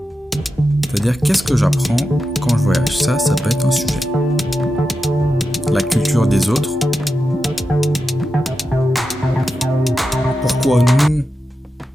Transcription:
0.32 0.40 D3 medium
0.32 11.08 C4 medium
0.32 kick loud
0.32 closed hi-hat medium
0.46 10.25 F4 medium
0.46 closed hi-hat soft
0.58 0.85 D3 medium
0.83 1.10 C3 medium
0.83 kick medium
0.83 closed hi-hat medium
0.97 closed hi-hat medium
1.09 1.20 F4 medium
1.09 8.46 A5 medium
1.20 1.29 D3 medium
1.20 8.46 D5 medium
1.34 kick loud
1.34 closed hi-hat medium
1.48 1.74 D3 medium
1.48 closed hi-hat soft
1.73 2.00 C3 medium
1.73 closed hi-hat soft
1.85 kick medium
1.85 closed hi-hat medium
1.98 2.08 F4 medium
1.98 closed hi-hat soft
2.10 2.18 D3 medium
2.36 2.63 D3 medium
2.36 kick loud
2.36 closed hi-hat medium
2.49 closed hi-hat soft
2.61 2.88 C3 medium
2.75 closed hi-hat soft
2.87 2.98 F4 medium
2.87 kick medium
2.87 closed hi-hat medium
3.00 3.07 D3 medium
3.00 closed hi-hat soft
3.25 3.52 D3 medium
3.37 kick loud
3.37 closed hi-hat medium
3.51 3.78 C3 medium
3.51 closed hi-hat soft
3.76 3.86 F4 medium
3.76 closed hi-hat soft
3.88 3.96 D3 medium
3.88 kick loud
3.88 closed hi-hat medium
4.02 closed hi-hat soft
4.14 4.41 D3 medium
4.39 4.66 C3 medium
4.39 kick loud
4.39 closed hi-hat medium
4.53 closed hi-hat soft
4.65 4.76 F4 medium
4.78 4.85 D3 medium
4.90 kick loud
4.90 closed hi-hat medium
5.03 5.30 D3 medium
5.03 closed hi-hat soft
5.29 5.56 C3 medium
5.41 kick loud
5.41 closed hi-hat medium
5.54 5.64 F4 medium
5.54 closed hi-hat soft
5.66 5.74 D3 medium
5.80 closed hi-hat soft
5.92 6.19 D3 medium
5.92 kick loud
5.92 closed hi-hat medium
6.05 closed hi-hat soft
6.17 6.44 C3 medium
6.43 6.54 F4 medium
6.43 kick loud
6.43 closed hi-hat medium
6.56 6.63 D3 medium
6.56 closed hi-hat soft
6.81 7.08 D3 medium
6.81 closed hi-hat soft
6.93 kick loud
6.93 closed hi-hat medium
7.07 7.34 C3 medium
7.07 closed hi-hat soft
7.32 7.42 F4 medium
7.44 7.52 D3 medium
7.44 kick loud
7.44 closed hi-hat medium
7.58 closed hi-hat soft
7.70 7.97 D3 medium
7.83 closed hi-hat soft
7.95 8.22 C3 medium
7.95 kick loud
7.95 closed hi-hat medium
8.09 closed hi-hat soft
8.21 8.32 F4 medium
8.34 8.41 D3 medium
8.46 8.53 C3 medium
8.46 kick loud
8.46 closed hi-hat medium
8.59 closed hi-hat soft
8.67 11.08 D#5 medium
8.71 8.98 C3 medium
8.71 11.08 G4 medium
8.97 9.04 A#2 medium
8.97 kick loud
8.97 clap loud
8.97 closed hi-hat medium
9.10 closed hi-hat soft
9.22 9.33 C3 medium
9.22 11.08 A#5 medium
9.36 9.42 C3 medium
9.48 kick loud
9.48 closed hi-hat medium
9.61 9.88 C3 medium
9.61 closed hi-hat soft
9.87 9.93 A#2 medium
9.87 closed hi-hat soft
9.98 kick medium
9.98 clap loud
9.98 closed hi-hat medium
10.12 10.22 C3 medium
10.12 closed hi-hat soft
10.24 10.31 C3 medium
10.49 10.76 C3 medium
10.49 kick loud
10.49 closed hi-hat medium
10.63 closed hi-hat soft
10.75 10.82 A#2 medium
10.88 clap soft
10.88 closed hi-hat soft
11.00 11.08 C3 medium
11.00 kick medium
11.00 clap loud
11.00 closed hi-hat medium

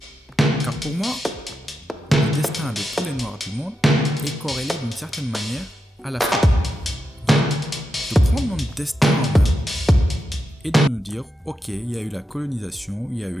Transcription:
0.39 snare loud
0.39 closed hi-hat medium
0.60 closed hi-hat soft
0.72 closed hi-hat soft
0.82 closed hi-hat medium
1.03 open hi-hat medium
1.25 kick loud
1.25 closed hi-hat medium
1.47 closed hi-hat medium
1.68 closed hi-hat medium
1.90 kick medium
2.11 snare loud
2.11 closed hi-hat medium
2.33 closed hi-hat soft
2.44 kick loud
2.44 closed hi-hat soft
2.55 closed hi-hat medium
2.76 open hi-hat medium
2.98 kick loud
2.98 closed hi-hat medium
3.19 closed hi-hat medium
3.41 closed hi-hat medium
3.84 snare loud
3.84 closed hi-hat medium
4.05 closed hi-hat soft
4.17 closed hi-hat soft
4.27 closed hi-hat medium
4.48 open hi-hat medium
4.70 kick loud
4.70 closed hi-hat medium
4.92 closed hi-hat soft
5.13 closed hi-hat medium
5.35 kick medium
5.35 open hi-hat medium
6.21 clap medium
6.33 clap loud
6.43 kick loud
6.43 closed hi-hat medium
6.65 closed hi-hat medium
6.86 closed hi-hat medium
7.29 snare loud
7.29 clap medium
7.29 closed hi-hat medium
7.51 closed hi-hat medium
7.62 closed hi-hat soft
7.72 closed hi-hat medium
7.94 open hi-hat medium
8.16 kick loud
8.16 closed hi-hat medium
8.37 closed hi-hat medium
8.59 closed hi-hat medium
9.02 snare loud
9.02 clap medium
9.02 closed hi-hat medium
9.24 closed hi-hat medium
9.35 kick loud
9.35 closed hi-hat soft
9.46 closed hi-hat medium
9.67 open hi-hat medium
9.89 kick loud
9.89 closed hi-hat medium
10.10 closed hi-hat medium
10.32 closed hi-hat medium
10.75 snare loud
10.75 clap medium
10.75 closed hi-hat medium

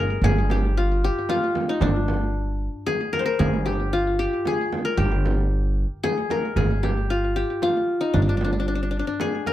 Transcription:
0.00 0.20 G1 medium
0.00 0.24 G#4 loud
0.00 1.09 A#4 medium
0.22 1.08 G1 medium
0.22 0.57 G#4 medium
0.22 frame drum medium
0.50 1.04 G4 medium
0.50 frame drum medium
0.77 1.29 F4 medium
1.04 2.30 G4 medium
1.29 2.64 F4 medium
1.29 frame drum medium
1.55 frame drum medium
1.69 1.88 D#4 medium
1.81 2.67 G1 medium
1.81 3.31 D4 medium
1.81 frame drum medium
2.08 frame drum medium
2.86 3.39 G#4 medium
2.86 frame drum medium
3.13 3.25 A#4 medium
3.13 frame drum medium
3.19 4.25 C5 medium
3.26 4.39 A#4 medium
3.39 4.25 G1 loud
3.39 3.72 G#4 medium
3.39 frame drum medium
3.66 4.19 G4 medium
3.66 frame drum medium
3.93 5.27 F4 medium
4.19 4.53 G4 medium
4.45 5.03 G#4 medium
4.45 frame drum medium
4.73 frame drum medium
4.85 5.98 A#4 medium
4.97 5.83 G1 loud
4.97 6.09 G4 medium
4.97 frame drum medium
5.26 frame drum medium
6.03 6.56 G#4 medium
6.03 frame drum medium
6.30 7.44 A#4 medium
6.30 frame drum medium
6.56 7.42 G1 medium
6.56 6.89 G#4 medium
6.56 frame drum medium
6.83 7.36 G4 medium
6.83 frame drum medium
7.10 7.62 F4 medium
7.36 8.61 G4 medium
7.62 8.97 F4 medium
7.62 frame drum medium
8.01 8.20 D#4 medium
8.14 9.00 G1 loud
8.14 8.22 D4 medium
8.14 frame drum medium
8.22 8.29 D4 soft
8.29 8.37 D4 medium
8.37 8.44 D4 soft
8.37 frame drum medium
8.44 8.52 D4 medium
8.53 8.59 D4 soft
8.60 8.68 D4 medium
8.68 8.75 D4 medium
8.75 8.82 D4 soft
8.83 8.90 D4 soft
8.91 8.99 D4 soft
8.99 9.07 D4 medium
9.07 9.52 D4 medium
9.20 9.52 G#4 medium
9.20 frame drum medium
9.46 9.52 A#4 medium
9.46 frame drum medium

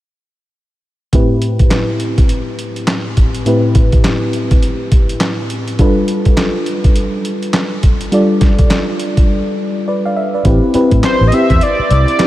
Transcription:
1.13 3.42 A2 medium
1.13 3.42 C4 medium
1.13 3.42 E4 medium
1.13 3.43 G4 medium
1.13 3.43 B4 medium
1.13 kick loud
1.13 closed hi-hat medium
1.42 closed hi-hat medium
1.59 kick medium
1.59 closed hi-hat soft
1.71 snare loud
1.71 clap medium
1.71 closed hi-hat medium
2.00 closed hi-hat medium
2.18 kick medium
2.18 closed hi-hat medium
2.29 closed hi-hat medium
2.59 closed hi-hat medium
2.76 closed hi-hat soft
2.87 snare loud
2.87 clap medium
2.87 closed hi-hat medium
3.17 kick medium
3.17 closed hi-hat medium
3.35 closed hi-hat soft
3.45 5.75 A2 medium
3.45 5.75 C4 medium
3.45 5.75 E4 medium
3.45 5.76 G4 medium
3.45 5.76 B4 medium
3.45 closed hi-hat medium
3.75 kick loud
3.75 closed hi-hat medium
3.92 kick medium
3.92 closed hi-hat soft
4.04 snare loud
4.04 clap medium
4.04 closed hi-hat medium
4.33 closed hi-hat medium
4.51 kick medium
4.51 closed hi-hat medium
4.63 closed hi-hat medium
4.92 kick medium
4.92 closed hi-hat medium
5.09 closed hi-hat medium
5.20 snare loud
5.20 clap medium
5.20 closed hi-hat medium
5.50 closed hi-hat medium
5.68 closed hi-hat soft
5.79 8.08 G3 medium
5.79 8.08 D4 medium
5.79 8.09 F4 medium
5.79 8.09 A4 medium
5.79 8.09 B4 medium
5.79 kick loud
5.79 closed hi-hat medium
6.08 closed hi-hat medium
6.25 kick medium
6.25 closed hi-hat medium
6.37 snare loud
6.37 clap medium
6.37 closed hi-hat medium
6.66 closed hi-hat medium
6.84 kick medium
6.84 closed hi-hat medium
6.96 closed hi-hat medium
7.25 closed hi-hat medium
7.43 closed hi-hat medium
7.53 snare loud
7.53 clap medium
7.53 closed hi-hat medium
7.83 kick medium
7.83 closed hi-hat medium
8.01 closed hi-hat medium
8.12 10.41 G3 medium
8.12 10.41 D4 medium
8.12 10.41 F4 medium
8.12 10.42 A4 medium
8.12 9.84 D5 medium
8.12 closed hi-hat medium
8.41 kick medium
8.41 snare medium
8.41 closed hi-hat medium
8.59 kick medium
8.59 closed hi-hat soft
8.70 snare loud
8.70 clap medium
8.70 closed hi-hat medium
9.00 closed hi-hat medium
9.17 kick medium
9.17 closed hi-hat medium
9.88 10.04 B4 medium
9.88 10.04 D5 medium
10.05 10.16 D5 medium
10.05 10.16 F5 medium
10.17 10.33 E5 medium
10.34 10.45 B4 soft
10.34 10.62 D5 medium
10.45 10.58 A1 loud
10.45 10.70 C4 medium
10.45 10.71 E4 medium
10.45 10.71 G4 medium
10.45 10.71 B4 medium
10.45 kick loud
10.45 closed hi-hat medium
10.74 11.25 C4 medium
10.74 11.25 E4 medium
10.74 11.26 G4 medium
10.74 11.26 B4 loud
10.74 muted fingered electric bass stroke soft
10.74 closed hi-hat medium
10.91 11.00 A2 medium
10.91 kick medium
10.91 closed hi-hat medium
11.03 11.29 C5 medium
11.03 snare loud
11.03 clap medium
11.03 closed hi-hat medium
11.21 11.30 A1 medium
11.27 11.35 D#5 medium
11.32 12.09 C4 medium
11.32 12.09 E4 medium
11.32 12.09 G4 medium
11.32 12.10 B4 medium
11.32 11.64 E5 loud
11.32 closed hi-hat medium
11.50 11.59 E2 medium
11.50 kick medium
11.50 closed hi-hat medium
11.61 11.91 D5 loud
11.61 closed hi-hat medium
11.79 muted fingered electric bass stroke soft
11.91 12.04 C2 medium
11.91 12.27 D5 loud
11.91 closed hi-hat medium
12.08 closed hi-hat soft
12.19 12.27 C4 medium
12.19 12.27 E4 medium
12.19 12.27 G4 medium
12.19 12.27 B4 medium
12.19 snare loud
12.19 clap medium
12.19 closed hi-hat medium

